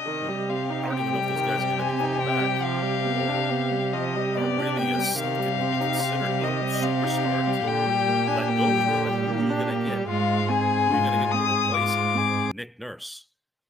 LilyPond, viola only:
\new Staff \with { instrumentName = "Viola" } { \time 3/4 \key c \minor \tempo 4 = 72 ees16 g16 c'16 ees'16 c'16 g16 ees16 g16 c'16 ees'16 c'16 g16 | f16 g16 b16 d'16 b16 g16 f16 g16 b16 d'16 b16 g16 | ees16 g16 c'16 ees'16 c'16 g16 ees16 g16 c'16 ees'16 c'16 g16 | d16 g16 bes16 d'16 bes16 g16 d16 g16 bes16 d'16 bes16 g16 |
aes8 c'8 aes8 c'8 aes8 c'8 | }